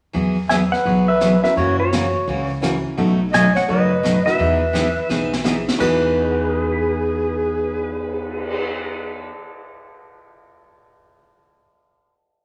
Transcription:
0.13 0.72 E2 medium
0.13 0.36 E3 medium
0.13 0.36 F#3 medium
0.13 0.36 B3 medium
0.13 0.36 F#4 medium
0.13 0.36 G#4 medium
0.13 brush sweep medium
0.13 kick soft
0.49 0.61 E3 medium
0.49 0.61 F#3 medium
0.49 0.61 B3 medium
0.49 0.62 F#4 medium
0.49 0.62 G#4 medium
0.49 0.60 E5 medium
0.49 0.56 G#5 loud
0.49 snare medium
0.49 hi-hat pedal medium
0.72 1.05 B4 medium
0.72 1.09 F#5 loud
0.72 snare soft
0.85 1.42 B1 medium
0.85 1.07 E3 soft
0.85 1.07 F#3 medium
0.85 1.07 B3 soft
0.85 1.08 F#4 medium
0.85 1.08 G#4 medium
0.85 brush sweep soft
0.85 kick soft
1.08 1.42 B4 medium
1.08 1.42 E5 medium
1.21 1.32 E3 medium
1.21 1.33 F#3 medium
1.21 1.33 B3 medium
1.21 1.33 F#4 medium
1.21 1.33 G#4 medium
1.21 snare medium
1.21 hi-hat pedal medium
1.42 1.89 C#4 medium
1.42 1.89 E4 medium
1.42 1.89 F#4 medium
1.42 1.90 A#4 medium
1.42 1.58 B4 medium
1.42 1.57 E5 medium
1.42 snare soft
1.56 2.14 F#2 medium
1.56 1.78 C#3 medium
1.56 1.79 E3 medium
1.56 1.79 A#3 medium
1.56 1.79 C#4 medium
1.56 1.79 F#4 medium
1.56 1.78 C#5 medium
1.56 brush sweep soft
1.56 kick soft
1.79 2.46 F#4 medium
1.79 2.46 C#5 medium
1.93 2.04 C#3 medium
1.93 2.04 E3 medium
1.93 2.04 A#3 medium
1.93 2.04 C#4 medium
1.93 2.05 F#4 medium
1.93 snare medium
1.93 hi-hat pedal soft
2.27 2.84 C#2 medium
2.27 2.49 C#3 medium
2.27 2.50 E3 medium
2.27 2.49 A#3 soft
2.27 2.50 C#4 medium
2.27 2.50 F#4 medium
2.27 brush sweep soft
2.27 kick soft
2.61 2.74 C#3 medium
2.61 2.74 E3 medium
2.61 2.74 A#3 medium
2.61 2.98 C#4 medium
2.61 2.75 C#4 medium
2.61 2.98 E4 soft
2.61 2.96 F#4 soft
2.61 2.75 F#4 medium
2.61 2.98 A#4 medium
2.61 snare medium
2.61 hi-hat pedal medium
2.97 3.55 B1 medium
2.97 3.19 B2 medium
2.97 3.19 F#3 medium
2.97 3.20 A3 medium
2.97 3.18 B3 medium
2.97 3.18 D#4 medium
2.97 3.20 D#4 medium
2.97 3.18 F#4 medium
2.97 3.20 F#4 medium
2.97 3.18 A4 medium
2.97 brush sweep soft
2.97 kick soft
3.32 3.45 B2 medium
3.32 3.45 F#3 medium
3.32 3.45 A3 medium
3.32 3.45 D#4 medium
3.32 3.45 F#4 medium
3.32 3.56 D#5 medium
3.32 3.57 G#5 loud
3.32 snare medium
3.32 hi-hat pedal medium
3.55 3.68 C#5 medium
3.55 3.70 F#5 loud
3.55 snare soft
3.68 4.25 F#1 medium
3.68 3.90 B2 soft
3.68 3.90 F#3 medium
3.68 3.90 A3 medium
3.68 3.90 D#4 medium
3.68 3.91 F#4 medium
3.68 4.22 B4 medium
3.68 4.25 D#5 medium
3.68 brush sweep soft
3.68 kick soft
4.03 4.15 B2 medium
4.03 4.15 F#3 medium
4.03 4.15 A3 medium
4.03 4.16 D#4 medium
4.03 4.16 F#4 medium
4.03 snare medium
4.03 hi-hat pedal medium
4.25 4.38 B3 medium
4.25 4.38 D#4 medium
4.25 4.38 E4 medium
4.25 4.38 F#4 medium
4.25 5.63 B4 medium
4.25 5.63 E5 medium
4.25 snare soft
4.38 4.96 E2 medium
4.38 4.60 E3 medium
4.38 4.61 B3 medium
4.38 4.61 D#4 medium
4.38 4.61 G#4 medium
4.38 brush sweep soft
4.38 kick soft
4.73 4.85 E3 medium
4.73 4.86 B3 medium
4.73 4.86 D#4 medium
4.73 4.86 G#4 medium
4.73 snare medium
4.73 hi-hat pedal medium
5.09 5.66 B1 medium
5.09 5.31 E3 soft
5.09 5.31 B3 medium
5.09 5.31 D#4 medium
5.09 5.31 G#4 medium
5.09 snare soft
5.33 snare medium
5.44 5.56 E3 medium
5.44 5.80 B3 medium
5.44 5.56 B3 medium
5.44 5.78 D#4 medium
5.44 5.56 D#4 medium
5.44 5.80 E4 medium
5.44 5.79 G#4 medium
5.44 5.57 G#4 medium
5.44 snare medium
5.44 hi-hat pedal medium
5.68 snare medium
5.78 9.30 E2 medium
5.78 9.27 E2 medium
5.78 9.29 E3 medium
5.78 9.30 E3 medium
5.78 9.31 B3 medium
5.78 9.31 D#4 medium
5.78 9.32 D#4 medium
5.78 9.31 F#4 medium
5.78 9.26 G#4 medium
5.78 9.32 G#4 medium
5.78 9.33 G#4 medium
5.78 9.27 B4 medium
5.78 kick medium
5.78 crash medium
6.03 cymbal swell soft
6.15 9.62 B4 soft
6.23 9.70 D#5 soft
6.31 9.78 F#5 soft
6.40 9.87 B5 soft
6.50 9.97 D#6 soft
6.61 10.08 F#6 soft
6.72 10.19 B6 soft

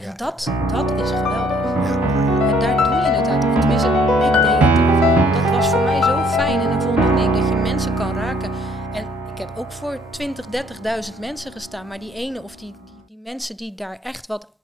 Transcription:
0.47 1.98 B1 medium
0.60 0.81 F#2 soft
0.73 0.94 F#4 soft
0.86 1.07 D5 soft
1.00 1.20 B4 medium
1.12 1.33 F#5 medium
1.25 1.46 D6 medium
1.38 1.59 F#5 medium
1.50 1.71 D5 medium
1.64 1.84 B3 soft
1.76 1.97 F#2 medium
1.89 2.02 B3 medium
2.02 3.51 C#2 medium
2.15 2.35 C#3 medium
2.28 2.48 F#4 medium
2.41 2.61 E5 medium
2.53 2.73 A#4 medium
2.66 2.86 F#5 medium
2.78 2.99 E6 loud
2.92 3.12 F#5 medium
3.05 3.25 E5 medium
3.18 3.38 A#3 medium
3.30 3.50 C#3 medium
3.43 3.56 A#3 medium
3.56 4.58 D2 medium
3.69 3.90 D3 medium
3.83 4.03 F#4 medium
3.95 4.16 F#5 medium
4.08 4.29 B4 medium
4.21 4.42 F#5 medium
4.34 4.56 F#6 loud
4.47 4.61 F#5 medium
4.61 5.14 E2 loud
4.75 4.97 B2 medium
4.88 5.11 G4 medium
5.02 5.16 E5 medium
5.16 6.95 F#2 medium
5.30 5.53 C#3 medium
5.45 5.68 G4 medium
5.59 5.82 E5 medium
5.73 5.97 A#4 medium
5.88 6.12 G5 medium
6.02 6.28 E6 medium
6.17 6.43 G5 medium
6.33 6.59 E5 medium
6.48 6.75 A#3 medium
6.64 6.91 C#3 medium
6.81 6.98 A#3 medium
6.97 11.13 B1 medium
6.97 11.14 F#2 medium
6.97 11.14 F#3 medium
6.97 11.14 B3 medium
6.97 11.14 D#4 medium
6.97 11.15 F#4 medium

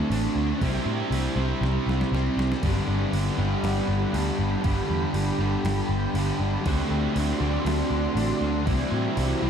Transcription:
0.00 0.60 D3 medium
0.00 0.61 A3 medium
0.00 0.61 C4 medium
0.00 0.11 D4 medium
0.00 0.62 F#4 medium
0.09 0.26 A1 medium
0.09 0.59 D3 medium
0.09 0.37 A3 medium
0.09 0.34 D4 medium
0.09 crash medium
0.35 0.51 D2 medium
0.35 0.61 A3 medium
0.35 0.59 D4 medium
0.60 0.77 C2 medium
0.60 1.10 C3 medium
0.60 2.62 C3 medium
0.60 0.88 G3 loud
0.60 2.63 G3 medium
0.60 2.63 C4 medium
0.60 0.84 C4 loud
0.60 2.64 E4 medium
0.60 2.65 G4 medium
0.60 kick loud
0.60 crash medium
0.86 1.02 A2 medium
0.86 1.13 G3 medium
0.86 1.13 C4 medium
1.11 1.27 C2 medium
1.11 1.62 C3 medium
1.11 1.39 G3 medium
1.11 1.35 C4 medium
1.11 crash medium
1.36 1.52 C2 medium
1.36 2.11 C3 medium
1.36 2.14 C4 medium
1.36 snare soft
1.40 2.13 G3 medium
1.61 1.77 C2 medium
1.61 snare medium
1.87 2.03 C2 medium
1.87 snare medium
2.01 snare medium
2.12 2.28 C2 medium
2.12 2.61 C3 medium
2.12 2.40 G3 medium
2.12 2.36 C4 medium
2.12 snare medium
2.37 2.53 C2 medium
2.37 2.65 G3 medium
2.37 2.61 C4 medium
2.37 snare medium
2.52 snare medium
2.62 2.79 G1 medium
2.62 3.11 G2 medium
2.62 6.65 G2 medium
2.62 6.64 D3 medium
2.62 2.89 D3 loud
2.62 6.66 G3 medium
2.62 2.87 G3 loud
2.62 6.67 B3 medium
2.62 6.67 D4 medium
2.62 6.63 G4 medium
2.62 6.67 G4 medium
2.62 4.63 F#5 medium
2.62 6.62 B5 medium
2.62 kick loud
2.62 crash medium
2.87 3.04 G1 medium
2.87 3.13 D3 medium
2.87 3.15 G3 medium
3.12 3.29 G1 medium
3.12 4.12 G2 medium
3.12 3.39 D3 medium
3.12 3.37 G3 medium
3.12 crash medium
3.37 3.54 G1 medium
3.37 4.11 G2 medium
3.37 4.13 D3 medium
3.37 4.15 G3 medium
3.37 snare soft
3.63 3.79 G1 medium
3.63 snare loud
3.63 crash medium
3.88 4.04 G1 medium
4.12 4.29 D2 loud
4.12 4.62 G2 medium
4.12 4.40 D3 medium
4.12 4.37 G3 medium
4.12 crash medium
4.39 4.55 G1 medium
4.39 4.63 D3 medium
4.39 4.64 G3 medium
4.63 4.80 G1 medium
4.63 5.12 G2 medium
4.63 4.90 D3 medium
4.63 4.87 G3 loud
4.63 6.64 G5 medium
4.63 kick loud
4.63 crash medium
4.88 5.05 E2 loud
4.88 5.13 D3 medium
4.88 5.15 G3 medium
5.13 5.30 G1 medium
5.13 5.64 G2 medium
5.13 5.41 D3 medium
5.13 5.38 G3 medium
5.13 crash medium
5.39 5.55 G1 medium
5.39 6.15 G2 medium
5.39 6.14 D3 medium
5.39 6.16 G3 medium
5.64 5.80 G1 medium
5.64 snare loud
5.64 crash medium
5.89 6.05 G1 medium
6.14 6.30 G1 medium
6.14 6.63 G2 medium
6.14 6.41 D3 medium
6.14 6.38 G3 medium
6.14 crash medium
6.39 6.56 G1 medium
6.39 6.63 D3 medium
6.39 6.64 G3 medium
6.64 6.82 D2 loud
6.64 7.15 D3 medium
6.64 8.66 D3 medium
6.64 6.92 A3 medium
6.64 8.67 A3 medium
6.64 8.67 C4 medium
6.64 6.89 D4 loud
6.64 8.64 F#4 medium
6.64 8.64 D5 medium
6.64 8.64 C6 medium
6.64 kick loud
6.64 crash medium
6.68 8.68 F#4 medium
6.90 7.06 D2 medium
6.90 7.17 A3 medium
6.90 7.18 D4 medium
7.16 7.32 D2 medium
7.16 7.66 D3 medium
7.16 7.43 A3 medium
7.16 7.40 D4 medium
7.16 crash medium
7.41 7.56 D2 medium
7.41 8.14 D3 medium
7.41 8.16 A3 medium
7.41 8.17 D4 medium
7.65 7.81 D2 medium
7.65 snare loud
7.65 crash medium
7.90 8.06 D2 medium
8.15 8.31 A1 medium
8.15 8.65 D3 medium
8.15 8.42 A3 medium
8.15 8.39 D4 medium
8.15 crash medium
8.40 8.68 D2 medium
8.40 8.66 A3 medium
8.40 8.64 D4 medium
8.64 8.82 C2 medium
8.64 9.15 C3 medium
8.64 9.50 C3 medium
8.64 9.50 E3 medium
8.64 8.95 G3 loud
8.64 9.50 G3 medium
8.64 9.50 E4 medium
8.64 9.50 C5 medium
8.64 9.50 B5 medium
8.64 kick loud
8.64 crash medium
8.68 9.50 C4 medium
8.68 8.91 C4 loud
8.68 9.50 E4 medium
8.92 9.07 A2 medium
8.92 9.18 C4 medium
8.96 9.17 G3 medium
9.16 9.33 C2 loud
9.16 9.50 C3 medium
9.16 9.43 G3 medium
9.16 9.40 C4 medium
9.16 crash medium
9.41 9.50 C2 medium
9.41 9.50 C3 medium
9.41 9.50 G3 medium
9.41 9.50 C4 medium

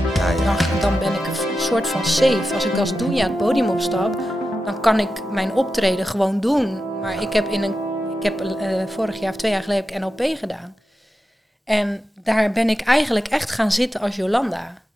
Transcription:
0.00 2.81 C3 medium
0.00 2.81 E3 medium
0.00 2.81 G3 medium
0.00 1.03 E4 medium
0.04 0.27 E4 medium
0.04 0.10 E4 medium
0.04 0.27 G4 medium
0.04 0.27 C5 loud
0.16 0.31 C2 loud
0.16 0.22 E3 medium
0.16 kick medium
0.16 closed hi-hat medium
0.27 0.33 E3 medium
0.38 0.54 C2 loud
0.38 0.44 E3 medium
0.38 0.61 E4 medium
0.38 0.61 G4 medium
0.38 0.61 C5 medium
0.38 closed hi-hat medium
0.49 0.55 G3 medium
0.60 0.76 E2 loud
0.60 0.66 C4 medium
0.60 snare loud
0.60 closed hi-hat medium
0.72 0.95 E4 medium
0.72 0.77 E4 medium
0.72 0.95 G4 medium
0.72 0.94 C5 loud
0.83 0.99 A#1 medium
0.83 0.89 C4 medium
0.83 closed hi-hat medium
0.94 1.00 G3 medium
1.05 1.11 E3 medium
1.05 2.83 D4 medium
1.05 1.28 E4 medium
1.05 1.28 G4 medium
1.05 1.28 C5 loud
1.16 1.22 E3 medium
1.28 1.33 E3 medium
1.39 1.45 G3 medium
1.39 1.69 E4 medium
1.39 1.69 G4 medium
1.39 1.69 C5 loud
1.50 1.56 C4 medium
1.61 1.67 E4 medium
1.72 1.78 G3 medium
1.84 2.06 E4 medium
1.84 1.89 E4 medium
1.84 2.06 G4 medium
1.84 2.06 C5 loud
1.95 2.01 E3 medium
2.06 2.12 E3 medium
2.17 2.23 E3 medium
2.17 2.40 E4 medium
2.17 2.40 G4 medium
2.17 2.40 C5 loud
2.28 2.34 G3 medium
2.40 2.45 C4 medium
2.51 2.56 E4 medium
2.51 2.74 E4 medium
2.51 2.74 G4 medium
2.51 2.74 C5 loud
2.62 2.68 C4 medium
2.73 2.79 G3 medium
2.84 6.25 C3 medium
2.84 2.90 F3 medium
2.84 6.25 F3 medium
2.84 6.25 A3 medium
2.84 4.62 F4 medium
2.96 3.01 F3 medium
3.07 3.12 F3 medium
3.18 3.24 A3 medium
3.29 3.35 C4 medium
3.40 3.46 F4 medium
3.52 3.57 A3 medium
3.63 3.69 F4 medium
3.74 3.80 F3 medium
3.85 3.91 F3 medium
3.96 4.02 F3 medium
4.08 4.13 A3 medium
4.19 4.24 C4 medium
4.30 4.36 F4 medium
4.41 4.47 C4 medium
4.52 4.58 A3 medium
4.64 6.25 E4 medium
6.42 10.51 C3 medium
6.42 10.51 E3 medium
6.42 10.51 G3 medium
6.42 10.51 E4 medium

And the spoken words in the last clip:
Ja, ja, Dan, ja. dan ben ik een soort van safe. Als ik als Doenja het podium opstap, dan kan ik mijn optreden gewoon doen. Maar ik heb in een, ik heb eh, vorig jaar of twee jaar geleden heb ik NLP gedaan. En daar ben ik eigenlijk echt gaan zitten als Jolanda.